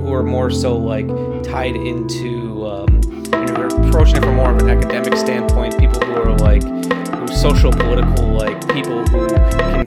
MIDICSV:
0, 0, Header, 1, 6, 480
1, 0, Start_track
1, 0, Key_signature, 0, "minor"
1, 0, Tempo, 447761
1, 1163, Time_signature, 4, 2, 24, 8
1, 10530, End_track
2, 0, Start_track
2, 0, Title_t, "Synth texture"
2, 0, Program_c, 0, 99
2, 3082, Note_on_c, 0, 76, 86
2, 10530, Note_off_c, 0, 76, 0
2, 10530, End_track
3, 0, Start_track
3, 0, Title_t, "Upright piano"
3, 0, Program_c, 1, 0
3, 0, Control_c, 1, 64, 127
3, 0, Note_on_c, 1, 52, 48
3, 204, Note_on_c, 1, 57, 51
3, 413, Note_on_c, 1, 60, 48
3, 1040, Note_off_c, 1, 57, 0
3, 1156, Note_off_c, 1, 60, 0
3, 1164, Note_on_c, 1, 59, 59
3, 1177, Control_c, 1, 64, 0
3, 1181, Note_off_c, 1, 52, 0
3, 1374, Control_c, 1, 64, 127
3, 2001, Note_off_c, 1, 59, 0
3, 3099, Control_c, 1, 64, 0
3, 3304, Control_c, 1, 64, 127
3, 3571, Note_on_c, 1, 64, 80
3, 4404, Note_off_c, 1, 64, 0
3, 4534, Note_on_c, 1, 67, 80
3, 4743, Note_on_c, 1, 71, 58
3, 5366, Note_off_c, 1, 67, 0
3, 5481, Note_off_c, 1, 71, 0
3, 5490, Note_on_c, 1, 69, 73
3, 6323, Note_off_c, 1, 69, 0
3, 6936, Control_c, 1, 64, 0
3, 9054, Control_c, 1, 64, 127
3, 9799, Note_on_c, 1, 72, 81
3, 10010, Note_on_c, 1, 76, 54
3, 10530, Note_off_c, 1, 72, 0
3, 10530, Note_off_c, 1, 76, 0
3, 10530, End_track
4, 0, Start_track
4, 0, Title_t, "Ambient pad"
4, 0, Program_c, 2, 92
4, 0, Note_on_c, 2, 41, 76
4, 0, Note_on_c, 2, 48, 69
4, 0, Note_on_c, 2, 62, 68
4, 0, Note_on_c, 2, 69, 83
4, 1123, Note_off_c, 2, 69, 0
4, 1138, Note_off_c, 2, 48, 0
4, 1140, Note_off_c, 2, 41, 0
4, 1142, Note_off_c, 2, 62, 0
4, 1154, Note_on_c, 2, 65, 85
4, 1155, Note_on_c, 2, 48, 68
4, 1155, Note_on_c, 2, 64, 68
4, 1157, Note_on_c, 2, 38, 75
4, 3059, Note_off_c, 2, 65, 0
4, 3060, Note_off_c, 2, 48, 0
4, 3060, Note_off_c, 2, 64, 0
4, 3061, Note_off_c, 2, 38, 0
4, 3091, Note_on_c, 2, 57, 80
4, 3093, Note_on_c, 2, 60, 73
4, 3095, Note_on_c, 2, 67, 88
4, 6889, Note_off_c, 2, 57, 0
4, 6891, Note_off_c, 2, 67, 0
4, 6919, Note_on_c, 2, 62, 74
4, 6921, Note_on_c, 2, 53, 79
4, 6925, Note_on_c, 2, 69, 89
4, 8822, Note_off_c, 2, 62, 0
4, 8823, Note_off_c, 2, 53, 0
4, 8825, Note_off_c, 2, 69, 0
4, 8844, Note_on_c, 2, 65, 89
4, 8845, Note_on_c, 2, 50, 79
4, 8845, Note_on_c, 2, 64, 75
4, 10530, Note_off_c, 2, 50, 0
4, 10530, Note_off_c, 2, 60, 0
4, 10530, Note_off_c, 2, 64, 0
4, 10530, Note_off_c, 2, 65, 0
4, 10530, End_track
5, 0, Start_track
5, 0, Title_t, "Detuned saw bass"
5, 0, Program_c, 3, 39
5, 3084, Note_on_c, 3, 33, 97
5, 3227, Note_off_c, 3, 33, 0
5, 4044, Note_on_c, 3, 33, 81
5, 4270, Note_off_c, 3, 33, 0
5, 4284, Note_on_c, 3, 33, 95
5, 4993, Note_off_c, 3, 33, 0
5, 5010, Note_on_c, 3, 33, 98
5, 5149, Note_off_c, 3, 33, 0
5, 6683, Note_on_c, 3, 28, 102
5, 6909, Note_off_c, 3, 28, 0
5, 6924, Note_on_c, 3, 29, 96
5, 7066, Note_off_c, 3, 29, 0
5, 7882, Note_on_c, 3, 29, 79
5, 8109, Note_off_c, 3, 29, 0
5, 8121, Note_on_c, 3, 29, 90
5, 8831, Note_off_c, 3, 29, 0
5, 8841, Note_on_c, 3, 26, 97
5, 8985, Note_off_c, 3, 26, 0
5, 10199, Note_on_c, 3, 26, 80
5, 10530, Note_off_c, 3, 26, 0
5, 10530, End_track
6, 0, Start_track
6, 0, Title_t, "Drums"
6, 3084, Note_on_c, 9, 36, 113
6, 3191, Note_off_c, 9, 36, 0
6, 3245, Note_on_c, 9, 42, 31
6, 3352, Note_off_c, 9, 42, 0
6, 3484, Note_on_c, 9, 42, 56
6, 3569, Note_on_c, 9, 37, 100
6, 3592, Note_off_c, 9, 42, 0
6, 3676, Note_off_c, 9, 37, 0
6, 3725, Note_on_c, 9, 42, 46
6, 3810, Note_on_c, 9, 37, 66
6, 3832, Note_off_c, 9, 42, 0
6, 3918, Note_off_c, 9, 37, 0
6, 3968, Note_on_c, 9, 42, 57
6, 4075, Note_off_c, 9, 42, 0
6, 4206, Note_on_c, 9, 42, 47
6, 4285, Note_on_c, 9, 36, 106
6, 4313, Note_off_c, 9, 42, 0
6, 4392, Note_off_c, 9, 36, 0
6, 4449, Note_on_c, 9, 37, 56
6, 4449, Note_on_c, 9, 42, 58
6, 4530, Note_off_c, 9, 37, 0
6, 4530, Note_on_c, 9, 37, 105
6, 4556, Note_off_c, 9, 42, 0
6, 4637, Note_off_c, 9, 37, 0
6, 4772, Note_on_c, 9, 37, 66
6, 4880, Note_off_c, 9, 37, 0
6, 4926, Note_on_c, 9, 42, 58
6, 5033, Note_off_c, 9, 42, 0
6, 5168, Note_on_c, 9, 42, 33
6, 5253, Note_on_c, 9, 37, 62
6, 5276, Note_off_c, 9, 42, 0
6, 5360, Note_off_c, 9, 37, 0
6, 5406, Note_on_c, 9, 42, 58
6, 5491, Note_on_c, 9, 37, 105
6, 5514, Note_off_c, 9, 42, 0
6, 5598, Note_off_c, 9, 37, 0
6, 5644, Note_on_c, 9, 42, 46
6, 5751, Note_off_c, 9, 42, 0
6, 5879, Note_on_c, 9, 36, 66
6, 5883, Note_on_c, 9, 42, 59
6, 5986, Note_off_c, 9, 36, 0
6, 5990, Note_off_c, 9, 42, 0
6, 6124, Note_on_c, 9, 42, 47
6, 6203, Note_on_c, 9, 36, 108
6, 6232, Note_off_c, 9, 42, 0
6, 6310, Note_off_c, 9, 36, 0
6, 6367, Note_on_c, 9, 42, 60
6, 6448, Note_on_c, 9, 37, 109
6, 6475, Note_off_c, 9, 42, 0
6, 6555, Note_off_c, 9, 37, 0
6, 6610, Note_on_c, 9, 37, 54
6, 6717, Note_off_c, 9, 37, 0
6, 6845, Note_on_c, 9, 42, 59
6, 6923, Note_on_c, 9, 36, 122
6, 6952, Note_off_c, 9, 42, 0
6, 7031, Note_off_c, 9, 36, 0
6, 7089, Note_on_c, 9, 42, 32
6, 7196, Note_off_c, 9, 42, 0
6, 7325, Note_on_c, 9, 42, 59
6, 7406, Note_on_c, 9, 37, 107
6, 7432, Note_off_c, 9, 42, 0
6, 7513, Note_off_c, 9, 37, 0
6, 7563, Note_on_c, 9, 42, 45
6, 7646, Note_on_c, 9, 37, 61
6, 7671, Note_off_c, 9, 42, 0
6, 7753, Note_off_c, 9, 37, 0
6, 7799, Note_on_c, 9, 42, 55
6, 7906, Note_off_c, 9, 42, 0
6, 8038, Note_on_c, 9, 42, 45
6, 8121, Note_on_c, 9, 36, 113
6, 8145, Note_off_c, 9, 42, 0
6, 8228, Note_off_c, 9, 36, 0
6, 8278, Note_on_c, 9, 37, 50
6, 8278, Note_on_c, 9, 42, 55
6, 8362, Note_off_c, 9, 37, 0
6, 8362, Note_on_c, 9, 37, 111
6, 8385, Note_off_c, 9, 42, 0
6, 8470, Note_off_c, 9, 37, 0
6, 8602, Note_on_c, 9, 37, 61
6, 8709, Note_off_c, 9, 37, 0
6, 8756, Note_on_c, 9, 42, 56
6, 8863, Note_off_c, 9, 42, 0
6, 9000, Note_on_c, 9, 42, 30
6, 9083, Note_on_c, 9, 37, 65
6, 9107, Note_off_c, 9, 42, 0
6, 9191, Note_off_c, 9, 37, 0
6, 9238, Note_on_c, 9, 42, 53
6, 9321, Note_on_c, 9, 37, 105
6, 9345, Note_off_c, 9, 42, 0
6, 9428, Note_off_c, 9, 37, 0
6, 9478, Note_on_c, 9, 42, 44
6, 9586, Note_off_c, 9, 42, 0
6, 9716, Note_on_c, 9, 36, 64
6, 9717, Note_on_c, 9, 42, 54
6, 9823, Note_off_c, 9, 36, 0
6, 9824, Note_off_c, 9, 42, 0
6, 9958, Note_on_c, 9, 42, 42
6, 10040, Note_on_c, 9, 36, 104
6, 10065, Note_off_c, 9, 42, 0
6, 10148, Note_off_c, 9, 36, 0
6, 10198, Note_on_c, 9, 42, 54
6, 10282, Note_on_c, 9, 37, 112
6, 10305, Note_off_c, 9, 42, 0
6, 10389, Note_off_c, 9, 37, 0
6, 10438, Note_on_c, 9, 37, 50
6, 10530, Note_off_c, 9, 37, 0
6, 10530, End_track
0, 0, End_of_file